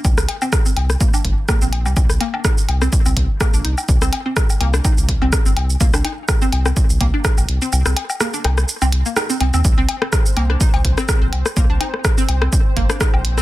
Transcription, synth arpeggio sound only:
X:1
M:4/4
L:1/16
Q:"Swing 16ths" 1/4=125
K:Cm
V:1 name="Synth arpeggio sound"
z3 C z C z2 B, D z2 B, C z G, | z2 B, D E z2 C z C z2 B, D E z | z C z C z2 B, D E z2 C z C z2 | B, D E z2 C z C z2 B, D E z2 C |
z C z2 B, D E z2 C z B, E C C C | z C z C z2 B, D E z2 C z C z2 | B, D E z2 C z C z2 B, D E z2 C |]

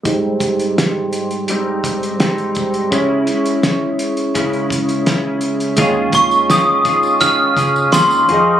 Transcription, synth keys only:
X:1
M:4/4
L:1/8
Q:1/4=84
K:Ab
V:1 name="Synth keys"
[A,EGc]6 [A,EGc]2 | [A,D_Fd]8 | [A,EFd]6- [A,EFd] [CFAe] |]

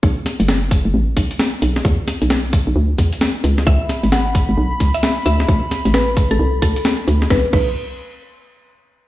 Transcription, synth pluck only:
X:1
M:4/4
L:1/16
Q:"Swing 16ths" 1/4=132
K:Bm
V:1 name="Synth pluck"
z16 | z16 | e2 z2 f2 z4 z e2 z e2 | z4 B2 z A2 z A4- A z |
B z B2 z12 |]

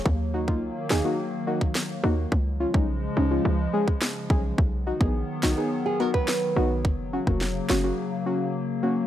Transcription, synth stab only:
X:1
M:4/4
L:1/16
Q:1/4=106
K:D#m
V:1 name="Synth stab"
z2 [DF] [A,DE] z2 [DG] [A,DF] z2 [A,DF] z3 [A,DF] z | z2 [CE] [G,CD] z2 [CD] [G,CE] z2 [G,CG] z3 [G,CG] z | z2 [DF] [B,DG] z2 [DF] [B,DG] z2 [B,DF] z3 [B,DF] z | z2 [CF] [A,CF] z2 [CF] [A,CF] z2 [A,CF] z3 [A,CF] z |]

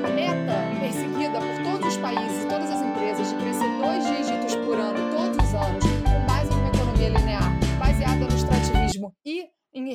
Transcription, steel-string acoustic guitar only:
X:1
M:4/4
L:1/16
Q:1/4=135
K:G
V:1 name="Steel-string acoustic guitar"
[C,E,G,A,EA]2 [G,A,EA]2 [C,E,G,A,EA]2 [G,A,EA]2 [D,DFA] [DFA] [D,DFA]2 [D,DFA]2 [D,DFA] [DFA] | [G,B,DA]2 [G,B,DA]2 [G,B,DA] [B,DA] [G,B,DA]3 [B,DA] [G,B,DA]2 [G,B,DA]2 [G,B,DA] [B,DA] | [_B,D=Fc]2 [B,DFc]2 [B,DFc]2 [B,DFc]3 [DFc] [B,DFc]2 [B,DFc]2 [B,DFc] [DF] | [G,B,DA]2 [G,B,DA]2 [G,B,DA] [B,DA] [G,B,DA]2 [G,DEB] [DEB] [G,DEB]2 [G,DEB]2 [G,DEB] [DEB] |
[C,E,G,A,EA]2 [G,A,EA]2 [C,E,G,A,EA]2 [G,A,EA]2 [D,DFA] [DFA] [D,DFA] [DFA] [D,DFA]2 [D,DFA] [DFA] |]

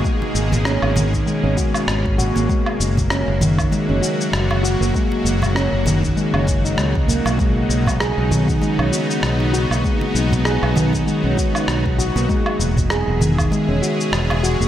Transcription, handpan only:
X:1
M:4/4
L:1/16
Q:"Swing 16ths" 1/4=98
K:B
V:1 name="Handpan"
G,4 C2 D, z G, C F z3 F A, | G,4 C2 D, z G, C F z3 F A, | G,4 C2 D, z G, C z D G, z A, z | G,4 G z D, z G, C F z3 F A, |
G,4 G z D, z G, C F z3 F A, | G,4 G z D, z G, C F z3 F A, |]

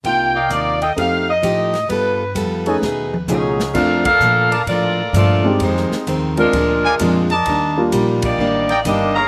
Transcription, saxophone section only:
X:1
M:4/4
L:1/8
Q:"Swing" 1/4=130
K:Bb
V:1 name="Saxophone section"
g2 d e f e3 | =B2 B4 [^F,^C^D^G]2 | [DABf] [DABf]3 [FABd]2 [B,FAd]2 | [_A,EFc]2 z [A,DFB]4 z |
z3 [B,EGd]3 [B,DGe] [_D_ABf] |]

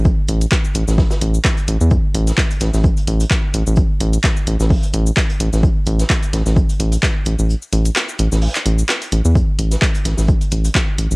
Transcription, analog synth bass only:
X:1
M:4/4
L:1/16
Q:"Swing 16ths" 1/4=129
K:C
V:1 name="Analog synth bass" clef=bass
z2 A,,, z3 A,,, A,,, z2 A,,, z3 A,,, E,, | z2 A,,, z3 A,,, A,,, z2 A,,, z3 A,,, A,,, | z2 A,,, z3 A,,, A,,, z2 A,,, z3 A,,, A,,, | z2 A,,, z3 A,,, A,,, z2 A,,, z3 A,,, A,,, |
z2 A,,, z3 A,,, A,,, z2 A,,, z3 A,,, E,, | z2 A,,, z3 A,,, A,,, z2 A,,, z3 A,,, A,,, |]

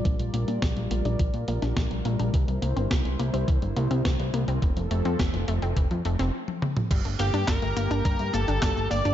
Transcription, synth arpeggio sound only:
X:1
M:4/4
L:1/16
Q:1/4=105
K:Gdor
V:1 name="Synth arpeggio sound"
F, G, B, D F, G, B, D F, G, B, D F, G, B, D | E, G, B, C E, G, B, C E, G, B, C E, G, B, C | E, F, A, C E, F, A, C E, F, A, C z4 | G, A, B, D G, A, B, D G, A, B, D G, A, B, D |]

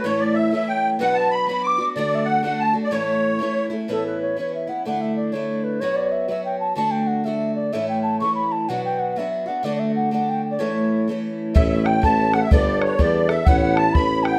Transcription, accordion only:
X:1
M:2/4
L:1/16
Q:"Swing" 1/4=125
K:Amix
V:1 name="Accordion"
c d e2 e g2 z | f a b2 b d'2 z | d2 f2 f a z d | c6 z2 |
z8 | z8 | z8 | z8 |
z8 | z8 | z8 | z8 |
e e g2 a2 f e | d2 c2 d2 e2 | f f a2 b2 g2 |]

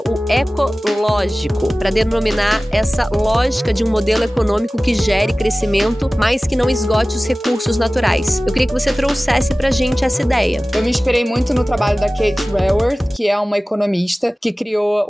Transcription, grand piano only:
X:1
M:4/4
L:1/16
Q:1/4=146
K:Dlyd
V:1 name="Grand piano"
G3 F G2 A2 G2 G2 A2 G2 | F2 A2 d2 B4 c2 d2 c2 | B3 A B2 c2 B2 B2 c2 B2 | A2 c2 f2 c2 A3 c4- c |
G3 F G2 A2 G2 G2 A2 G2 | F2 A2 d2 B4 c2 d2 c2 | B3 A B2 c2 B2 B2 c2 B2 | A2 c2 f2 c2 A3 c4- c |]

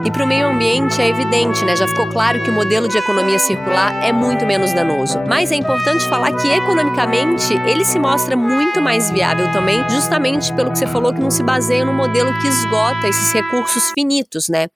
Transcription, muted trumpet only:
X:1
M:4/4
L:1/8
Q:"Swing 16ths" 1/4=86
K:Alyd
V:1 name="Muted trumpet"
A2 A2 c2 c2 | B2 A2 =G3 z | d2 B2 A A2 B | G2 G4 z2 |
E8 |]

